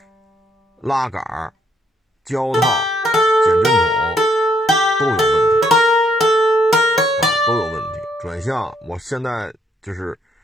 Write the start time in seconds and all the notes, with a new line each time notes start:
Already playing: G3
2.54 A4
2.62 G4
3.05 A#4
3.14 A4
3.65 A#4
4.17 A4
4.69 G4
5.19 A4
5.63 C#5
5.71 A#4
6.21 A4
6.73 A#4
6.98 C#5
7.23 D5